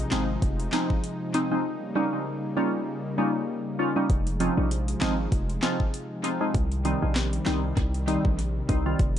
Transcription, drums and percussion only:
0.11 snare, clap, closed hi-hat
0.42 kick, closed hi-hat
0.60 closed hi-hat
0.72 snare, clap, closed hi-hat
0.90 kick
1.04 closed hi-hat
1.34 closed hi-hat
4.10 kick, closed hi-hat
4.27 closed hi-hat
4.40 closed hi-hat
4.71 closed hi-hat
4.88 closed hi-hat
5.01 snare, clap, closed hi-hat
5.32 kick, closed hi-hat
5.50 closed hi-hat
5.62 snare, clap, closed hi-hat
5.80 kick
5.94 closed hi-hat
6.24 closed hi-hat
6.54 kick, closed hi-hat
6.72 closed hi-hat
6.85 closed hi-hat
7.15 snare, clap, closed hi-hat
7.33 closed hi-hat
7.46 snare, clap, closed hi-hat
7.77 kick, closed hi-hat
7.94 closed hi-hat
8.08 closed hi-hat
8.25 kick
8.39 closed hi-hat
8.69 kick, closed hi-hat
8.99 kick, closed hi-hat

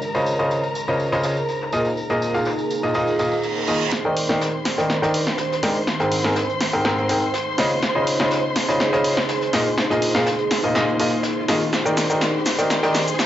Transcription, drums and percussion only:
0.02 closed hi-hat, tambourine
0.15 tambourine
0.26 closed hi-hat, tambourine
0.39 tambourine
0.51 closed hi-hat, tambourine
0.64 tambourine
0.75 closed hi-hat, tambourine
0.88 snare, tambourine
0.99 closed hi-hat, tambourine
1.13 snare, tambourine
1.23 snare, closed hi-hat, tambourine
1.37 tambourine
1.48 closed hi-hat, tambourine
1.61 snare
1.72 closed hi-hat, tambourine
1.85 tambourine
1.97 closed hi-hat, tambourine
2.10 snare, tambourine
2.22 closed hi-hat, tambourine
2.35 tambourine
2.45 snare, closed hi-hat, tambourine
2.59 tambourine
2.70 closed hi-hat, tambourine
2.94 closed hi-hat, tambourine
3.07 tambourine
3.19 closed hi-hat, tambourine
3.32 closed hi-hat, tambourine
3.43 closed hi-hat, tambourine
3.56 tambourine
3.67 tambourine
3.81 tambourine
3.92 snare, closed hi-hat
4.17 closed hi-hat, open hi-hat
4.29 snare
4.41 snare, closed hi-hat
4.65 snare, closed hi-hat, open hi-hat
4.79 snare
4.90 snare, closed hi-hat
5.03 snare
5.14 closed hi-hat, open hi-hat
5.27 snare, closed hi-hat
5.38 snare, closed hi-hat
5.52 snare
5.63 snare, closed hi-hat, open hi-hat
5.87 snare, closed hi-hat
6.00 snare
6.12 open hi-hat
6.25 snare
6.36 snare, closed hi-hat
6.49 closed hi-hat
6.61 snare, closed hi-hat, open hi-hat
6.85 snare, closed hi-hat
6.98 closed hi-hat
7.09 closed hi-hat, open hi-hat
7.22 closed hi-hat
7.34 snare, closed hi-hat
7.58 snare, open hi-hat
7.70 closed hi-hat
7.82 snare, closed hi-hat
8.07 closed hi-hat, open hi-hat
8.20 snare
8.31 snare, closed hi-hat
8.56 snare, closed hi-hat, open hi-hat
8.69 snare
8.80 snare, closed hi-hat
8.93 snare
9.04 closed hi-hat, open hi-hat
9.17 snare, closed hi-hat
9.29 snare, closed hi-hat
9.41 snare
9.53 snare, closed hi-hat, open hi-hat
9.78 snare, closed hi-hat
9.91 snare
10.02 open hi-hat
10.15 snare
10.26 snare, closed hi-hat
10.38 closed hi-hat
10.51 snare, open hi-hat
10.75 snare, closed hi-hat
10.88 closed hi-hat
10.99 closed hi-hat, open hi-hat
11.12 closed hi-hat
11.23 snare, closed hi-hat
11.48 snare, closed hi-hat, open hi-hat
11.61 closed hi-hat
11.73 snare, closed hi-hat, cabasa
11.86 cabasa
11.97 snare, closed hi-hat, open hi-hat, cabasa
12.10 cabasa
12.21 snare, closed hi-hat, cabasa
12.46 snare, closed hi-hat, open hi-hat, cabasa
12.58 snare, cabasa
12.70 snare, closed hi-hat, cabasa
12.83 snare
12.95 snare, closed hi-hat, open hi-hat, cabasa
13.07 closed hi-hat, cabasa
13.19 snare, closed hi-hat, cabasa

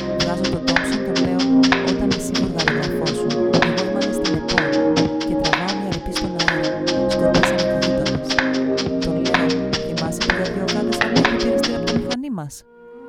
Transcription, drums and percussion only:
0.20 shaker
0.44 shaker
0.53 kick
0.68 shaker
0.76 finger snap
0.92 shaker
1.16 shaker
1.25 kick
1.39 shaker
1.63 shaker
1.72 finger snap
1.87 shaker
2.11 kick, shaker
2.35 shaker
2.44 kick
2.59 shaker
2.68 finger snap
2.83 shaker
3.06 shaker
3.30 shaker
3.54 low bongo, shaker
3.62 finger snap
3.77 shaker
4.01 shaker
4.25 shaker
4.34 kick
4.49 shaker
4.58 finger snap
4.73 shaker
4.97 low bongo, shaker
5.05 kick
5.21 shaker
5.44 shaker
5.53 finger snap
5.68 shaker
5.92 kick, shaker
6.16 shaker
6.24 kick
6.40 shaker
6.48 finger snap
6.64 shaker
6.87 shaker
7.11 shaker
7.34 low bongo, shaker
7.43 finger snap
7.58 shaker
7.82 shaker
8.06 shaker
8.15 kick
8.30 shaker
8.38 finger snap
8.54 shaker
8.78 shaker
8.86 kick
9.02 shaker
9.25 shaker
9.34 finger snap
9.49 shaker
9.73 kick, shaker
9.97 shaker
10.06 kick
10.21 shaker
10.30 finger snap
10.45 shaker
10.68 shaker
10.92 shaker
11.01 finger snap
11.16 low bongo, shaker
11.25 finger snap
11.40 shaker
11.63 shaker
11.87 shaker
11.96 kick
12.11 shaker

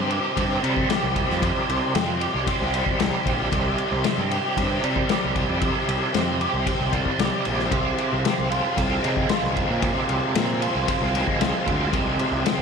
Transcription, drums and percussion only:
0.11 ride
0.37 kick, ride
0.64 ride
0.77 kick
0.90 snare, ride
1.16 kick, ride
1.30 snare
1.42 kick, ride
1.70 ride
1.95 snare, ride
2.21 ride
2.47 kick, ride
2.74 ride
2.86 kick
3.00 snare, ride
3.26 kick, ride
3.52 kick, ride
3.78 ride
4.04 snare, ride
4.31 ride
4.57 kick, ride
4.84 ride
4.96 kick
5.09 snare, ride
5.35 kick, ride
5.61 kick, ride
5.89 ride
6.14 snare, ride
6.41 ride
6.67 kick, ride
6.93 kick, ride
7.06 kick
7.19 snare, ride
7.45 ride
7.59 snare
7.71 kick, ride
7.98 ride
8.25 snare, ride
8.52 ride
8.77 kick, ride
9.04 ride
9.17 kick
9.29 snare, ride
9.44 snare
9.56 kick, ride
9.82 kick, ride
10.09 ride
10.35 snare, ride
10.62 ride
10.88 kick, ride
11.15 ride
11.27 kick
11.41 snare, ride
11.67 kick, ride
11.93 kick, ride
12.19 ride
12.46 snare, ride

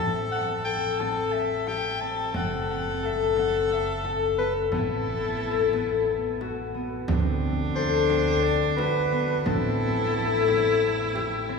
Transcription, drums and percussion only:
0.66 frame drum
1.00 frame drum
1.34 frame drum
1.67 frame drum
2.34 frame drum
3.03 frame drum
3.37 frame drum
3.70 frame drum
4.04 frame drum
4.72 frame drum
5.73 frame drum
6.07 frame drum
6.41 frame drum
7.08 frame drum
7.77 frame drum
8.10 frame drum
8.45 frame drum
8.78 frame drum
9.46 frame drum
10.14 frame drum
10.48 frame drum
10.82 frame drum
11.16 frame drum

